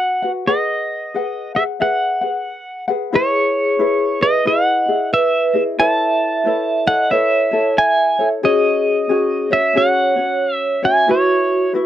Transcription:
Already playing: F#4 B4 F#5
0.22 F#4 B4 F#5
0.47 G#4 B4 D#5 F#5
1.14 G#4 B4 F#5
1.55 G#4 B4 E5 F#5
1.80 G#4 B4 E5 F#5
2.21 G#4 B4 F#5
2.88 G#4 B4 F#5
3.13 E4 G#4 B4 C#5 D#5
3.79 E4 G#4 B4 D#5
4.21 E4 G#4 B4 D#5
4.45 E4 G#4 B4 D#5 F#5
4.88 E4 G#4
5.13 B4 E5
5.54 E4 G#4 D#5
5.78 E4 A4 B4 C#5 E5 A5
6.45 E4 A4 B4 C#5
6.86 E4 A4 C#5 D#5 F#5
7.11 E4 A4 B4 C#5 E5
7.51 E4 A4 C#5
7.78 E5 G#5
8.19 E4 A4 C#5
8.43 C#4 F#4 G#4 C#5 D#5
9.09 C#4 F#4 G#4 C#5
9.51 C#4 F#4 C#5 E5
9.75 C#4 F#4 G#4 C#5 F#5
10.16 C#4 F#4 C#5
10.54 E5
10.83 C#4 F#4 C#5 E5 G#5
11.08 E4 F#4 B4 C#5 E5
11.73 E4 F#4 B4 E5

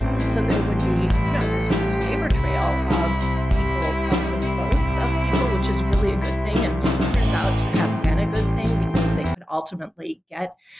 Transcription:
Already playing: A1 A2 E3 G3 C4 E4 A4 G5 C6
0.20 E4, closed hi-hat
0.50 G3, snare, closed hi-hat
0.79 E3 C4, closed hi-hat
1.10 G3 E4, kick, closed hi-hat
1.40 E4 A4, closed hi-hat
1.70 G3 G4, snare, closed hi-hat
2.00 E3, closed hi-hat
2.29 C2 C3 E4 G4 E5, kick, closed hi-hat
2.61 E4, closed hi-hat
2.90 G3 E4, snare, closed hi-hat
3.21 C3, closed hi-hat
3.51 G3 E4, kick, closed hi-hat
3.82 E4, closed hi-hat
4.12 G3, snare, closed hi-hat
4.42 C3 E4, closed hi-hat
4.72 C2 C3, kick, closed hi-hat
5.02 E4, closed hi-hat
5.32 G3, snare, closed hi-hat
5.62 C3, closed hi-hat
5.93 G3, kick, closed hi-hat
6.22 E4, closed hi-hat
6.53 G3, snare
6.83 C3, snare
7.00 snare
7.13 A1 A2 A4 G5 C6, kick, crash
7.43 A1 E3, closed hi-hat
7.73 A2 C4, snare, closed hi-hat
8.03 A1 E3, kick, closed hi-hat
8.33 A1 G3, closed hi-hat
8.64 A1 E3, closed hi-hat
8.94 A1 C4, snare, closed hi-hat
9.24 E2 E4, closed hi-hat

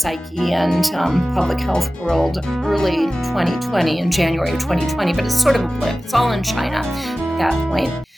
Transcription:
0.03 E2 E3 B3 D#4 G#4
0.37 E3 B3 D#4 G#4
0.57 B3 D#4 G#4
0.71 E3 B3 D#4 G#4
0.92 B3 C#4 D#4 G#4
1.06 C#2 C#3 E3 B3 C#4 G#4
1.41 C#3 E3 B3 C#4 G#4
1.60 B3 C#4 G#4
1.75 C#3 E3 B3 C#4 G#4
1.94 B3 C#4 G#4
2.07 C#2 C#3 E3 A3 C#4 F#4
2.42 C#3 E3 A3 B3 C#4 F#4
2.62 A3 C#4 D#4 F#4
2.77 C#3 E3 A3 C#4 F#4
2.98 A3 C#4 F#4
3.10 B1 B2 E3 A3 E4 F#4
3.14 B3
3.46 B2 E3 A3 E4 F#4
3.66 A3 E4 F#4
3.81 B2 E3 A3 E4 F#4
4.00 A3 E4 F#4
4.12 C#2 C#3 E3 G#3 B3 C#4 E4 G#4
4.46 C#3 E3 G#3 B3 C#4 E4 G#4
4.67 B3 C#4 D#4 G#4
4.80 C#3 E3 G#3 B3 C#4 E4 G#4
5.00 B3 C#4 G#4
5.13 A1 C#3 E3 G#3 A3 B3 C#4 E4 G#4 A4
5.48 C#3 E3 G#3 A3 C#4 E4 G#4 A4
5.69 A3 C#4 G#4
5.81 C#3 E3 G#3 A3 C#4 E4 G#4 A4
6.02 A3 C#4 G#4
6.14 B1 B2 F#3 A3 D#4 F#4 B4
6.47 B2 F#3 A3 B3 D#4 F#4 B4
6.69 A3 D#4 F#4
6.83 B2 F#3 A3 C#4 D#4 F#4 B4
7.03 A3 B3 D#4 F#4
7.16 E2 E3 G#3 B3 D#4 E4 G#4
7.50 C#2 E3 G#3 B3 D#4 G#4
7.71 B3 D#4 G#4
7.84 B1 E3 G#3 B3 D#4 G#4

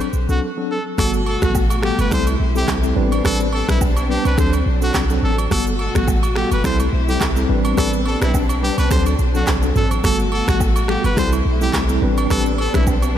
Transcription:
0.00 high agogo, shaker
0.13 B1, shaker
0.29 C2 F#3 C4 D4 F#4 A4, shaker
0.57 F#3 C4 D4 A4
0.71 A4
0.98 G1 B2 G3 A3 B3 F#4 A4, finger snap, kick, cross-stick, high agogo, shaker
1.14 shaker
1.26 A4, high agogo
1.42 A1 G3 B3 F#4 A4, finger snap, kick, cross-stick, shaker
1.55 kick, low woodblock, shaker
1.70 high agogo, shaker
1.83 G3 B3 F#4 G4 A4, finger snap, cross-stick
1.99 G1 B4, high agogo, shaker
2.11 C2 G3 C4 E4 A4 C5, finger snap, kick, cross-stick, shaker
2.27 high agogo, shaker
2.40 B1
2.55 G3 C4 E4 G4 A4, shaker
2.68 C2, finger snap, kick, cross-stick, clap, high agogo, low woodblock, shaker
2.83 G3 C4 E4 A4, shaker
2.96 A1 G3 B3 C4 D4 B4
3.12 high agogo, shaker
3.24 A1 G3 C4 D4 A4 B4, finger snap, kick, cross-stick, high agogo, shaker
3.40 shaker
3.53 A4, high agogo
3.68 B1 G3 C4 D4 E4 B4, finger snap, kick, cross-stick, shaker
3.81 kick, low woodblock, shaker
3.97 high agogo, shaker
4.09 G3 C4 D4 G4 B4
4.25 C2 B4, high agogo, shaker
4.37 D2 F#3 C4 D4 A4 C5, finger snap, kick, cross-stick, shaker
4.53 high agogo, shaker
4.66 B1
4.82 F#3 C4 D4 F#4 A4, shaker
4.94 C2, finger snap, kick, cross-stick, clap, high agogo, low woodblock, shaker
5.10 F#3 C4 D4 A4, shaker
5.23 A1 A4
5.38 high agogo, shaker
5.51 G1 B2 G3 A3 B3 F#4 A4, finger snap, kick, cross-stick, high agogo, shaker
5.67 shaker
5.79 A4, high agogo
5.95 A1 G3 B3 F#4 A4, finger snap, kick, cross-stick, shaker
6.08 kick, low woodblock, shaker
6.23 high agogo, shaker
6.36 G3 B3 F#4 G4 A4, finger snap, cross-stick
6.52 G1 B4, high agogo, shaker
6.64 C2 G3 C4 E4 A4 C5, finger snap, kick, cross-stick, shaker
6.80 high agogo, shaker
6.93 B1
7.08 G3 C4 E4 G4 A4, shaker
7.21 C2, finger snap, kick, cross-stick, clap, high agogo, low woodblock, shaker
7.36 G3 C4 E4 A4, shaker
7.49 A1 G3 B3 C4 D4 B4
7.65 high agogo, shaker
7.77 A1 G3 C4 D4 A4 B4, finger snap, kick, cross-stick, high agogo, shaker
7.93 shaker
8.06 A4, high agogo
8.21 B1 G3 C4 D4 E4 B4, finger snap, cross-stick, shaker
8.34 kick, low woodblock, shaker
8.49 high agogo, shaker
8.62 G3 C4 D4 G4 B4
8.78 C2 B4, high agogo, shaker
8.90 D2 F#3 C4 D4 A4 C5, finger snap, kick, cross-stick, shaker
9.06 high agogo, shaker
9.19 B1, shaker
9.34 F#3 C4 D4 F#4 A4, shaker
9.47 C2, finger snap, kick, cross-stick, clap, high agogo, low woodblock, shaker
9.63 F#3 C4 D4 A4, shaker
9.76 A1 A4, mid tom, shaker
9.91 high agogo, shaker
10.04 G1 B2 G3 A3 B3 F#4 A4, finger snap, kick, cross-stick, high agogo, shaker
10.19 shaker
10.32 A4, high agogo
10.48 A1 G3 B3 F#4 A4, finger snap, kick, cross-stick, shaker
10.60 kick, low woodblock, shaker
10.76 high agogo, shaker
10.88 G3 B3 F#4 G4 A4, finger snap, cross-stick
11.04 G1 B4, high agogo, shaker
11.17 C2 G3 A3 C4 E4 A4 C5, finger snap, kick, cross-stick, shaker
11.32 high agogo, shaker
11.45 B1
11.61 G3 C4 E4 G4 A4, shaker
11.74 C2, finger snap, kick, cross-stick, clap, high agogo, low woodblock, shaker
11.89 G3 C4 E4 A4, shaker
12.02 A1 G3 B3 C4 D4 B4
12.18 high agogo, shaker
12.30 A1 G3 C4 D4 A4 B4, finger snap, kick, cross-stick, high agogo, shaker
12.46 shaker
12.58 A4, high agogo
12.74 B1 G3 C4 D4 E4 B4, finger snap, kick, cross-stick, shaker
12.87 kick, low woodblock, shaker
13.02 high agogo, shaker

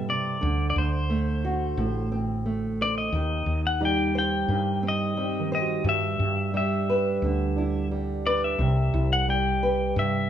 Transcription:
Already playing: G2 G3 E4 A4 B4 E5
0.08 C3 D5
0.41 D2 D3
0.70 D5
0.76 D2 C5
1.10 A3
1.45 F#4
1.77 A1 A2
2.12 C4
2.46 A3
2.81 C5 D5
2.98 D#5
3.12 D#2 D#3
3.46 D#2
3.67 F#5
3.81 G3 D#4
3.85 G5
4.15 C5 G5
4.48 G2 D#3
4.83 C4
4.88 D#5
5.17 G3 C4
5.40 D#3
5.52 C5 D#5
5.61 F#4
5.84 G2
5.89 E5
6.19 G2
6.54 G3 E5
6.89 B4
7.22 D2 D3
7.56 D4 E4
7.91 G3
8.26 B4 D5
8.44 E5
8.59 C2 C3
8.94 C2 E4
9.13 F#5
9.28 G3 G5
9.63 B4
9.96 G2 G3 E5

